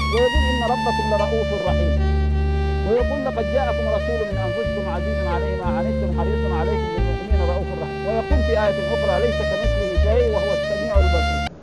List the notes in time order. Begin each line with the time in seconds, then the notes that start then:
Already playing: D2
0.01 C#6
0.13 D6
0.18 A#5
0.34 D2
0.68 A5
1.19 D5
1.67 D2
2.00 G4
2.34 G4
2.99 D2 D#5
3.25 D#5
3.33 D5
4.00 D#5
4.32 A1 D5
4.64 D2
4.99 D5
5.33 A#4
5.64 D2 C5
6.16 A#4
6.66 A4
6.97 A1 G4
7.30 D2 G4
7.64 G4
8.30 D2 D#5
8.66 D5
9.32 D#5
9.63 A1 D5
9.94 D2 D#5
10.03 D5
10.12 C5
10.20 D5
10.30 D5
10.63 D#5
10.95 D2 F5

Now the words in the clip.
ويقول إن ربكم لرؤوف رحيم. ويقول لقد جاءكم رسول من أنفسكم عزيز عليه ما عنتم حريص عليكم بالمؤمنين رؤوف رحيم ويقول في آية أخرى ليس كمثله شيء وهو السميع البصير.